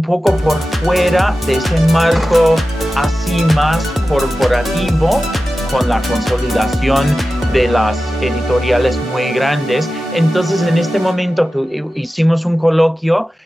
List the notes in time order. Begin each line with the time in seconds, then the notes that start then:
0.26 D2 D3 A3 D4 F#4 A4 D5 F#5 D6 F#6, kick, closed hi-hat, ride, cabasa
0.38 closed hi-hat
0.50 D2 A3 D4 F#4 D5 F#5 F#6, open hi-hat, ride, cabasa
0.61 closed hi-hat, cabasa
0.73 D2, kick, clap, closed hi-hat, ride, cabasa
0.84 A3 D4 F#4 D5 F#5 F#6, closed hi-hat
0.95 D2 D3 A3 D4 F#4 A4 D5, open hi-hat, ride, cabasa
1.08 D2, closed hi-hat, cabasa
1.19 D2 A3 D4 F#4 D5 F#5 F#6, kick, closed hi-hat, ride, cabasa
1.42 D2, open hi-hat, ride, cabasa
1.54 A3 D4 F#4 D5 F#5 F#6, closed hi-hat, cabasa
1.65 D2, kick, clap, closed hi-hat, ride, cabasa
1.77 D5, closed hi-hat
1.88 D2 D5, open hi-hat, ride, cabasa
2.00 A3 D4 F#4 D5 A5 A6, closed hi-hat, cabasa
2.10 A1 A2 A3 C#4 E4 A4 B4 E5 C#6 E6, kick, closed hi-hat, ride, cabasa
2.23 closed hi-hat
2.34 A1 A3 C#4 E4 C#5 E5 E6, clap, open hi-hat, ride, cabasa
2.46 closed hi-hat, cabasa
2.58 A1, kick, clap, closed hi-hat, ride, cabasa
2.69 A3 C#4 E4 C#5 G5 G6, closed hi-hat
2.80 A1 A2 A3 C#4 E4 A4, open hi-hat, ride, cabasa
2.92 A1, closed hi-hat, cabasa
3.04 A1 A3 C#4 E4 C#5 E5 E6, kick, closed hi-hat, ride, cabasa
3.27 A1, open hi-hat, ride, cabasa
3.38 A3 C#4 E4 C#5 E5 E6, closed hi-hat, cabasa
3.50 A1, kick, clap, closed hi-hat, ride, cabasa
3.62 closed hi-hat
3.73 A1, open hi-hat, ride, cabasa
3.85 A3 C#4 E4 C#5 F#5 F#6, closed hi-hat, cabasa
3.95 E1 G3 B3 E4 G4 B4 E5 G5 E6, kick, closed hi-hat, ride, cabasa
4.08 closed hi-hat
4.19 E1 G3 B3 E4 B4 E5 E6, open hi-hat, ride, cabasa
4.31 closed hi-hat, cabasa
4.42 E1, kick, clap, closed hi-hat, ride, cabasa
4.54 G3 B3 E4 B4 G5 G6, closed hi-hat
4.64 E1 G3 B3 E4 G4 D5, open hi-hat, ride, cabasa
4.77 E1, closed hi-hat, cabasa
4.88 E1 G3 B3 E4 B4 E5 E6, kick, closed hi-hat, ride, cabasa
5.11 E1, open hi-hat, ride, cabasa
5.23 G3 B3 E4 B4 E5 E6, closed hi-hat, cabasa
5.34 E1, kick, clap, closed hi-hat, ride, cabasa
5.46 D5, closed hi-hat
5.58 E1 D5, open hi-hat, ride, cabasa
5.69 G3 B3 E4 B4 F#5 F#6, closed hi-hat, cabasa
5.80 B1 B2 F#3 B3 D4 F#4 D5 F#5 D6 F#6, kick, closed hi-hat, ride, cabasa
5.92 closed hi-hat
6.04 B1 B3 D4 F#4 D5 F#5 F#6, clap, open hi-hat, ride, cabasa
6.15 closed hi-hat, cabasa
6.27 B1, kick, clap, closed hi-hat, ride, cabasa
6.38 B3 D4 F#4 D5 F#5 F#6, closed hi-hat
6.49 B1 B2 F#3 B3 D4 F#4, open hi-hat, ride, cabasa
6.61 B1, closed hi-hat, cabasa
6.73 B1 B3 D4 F#4 F#5 F#6, kick, closed hi-hat, ride, cabasa
6.95 B1 B2 F#3 B3 D4 F#4 E5, open hi-hat, ride, cabasa
7.08 closed hi-hat, cabasa
7.19 B1, kick, clap, closed hi-hat, ride, cabasa
7.31 B3 D4 F#4 D5 E5 E6, closed hi-hat
7.40 D2 F#3 A3 D4 F#4 A4 D5 F#5 F#6, kick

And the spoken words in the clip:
poco por fuera de ese marco así más corporativo con la consolidación de las editoriales muy grandes. Entonces, en este momento hicimos un coloquio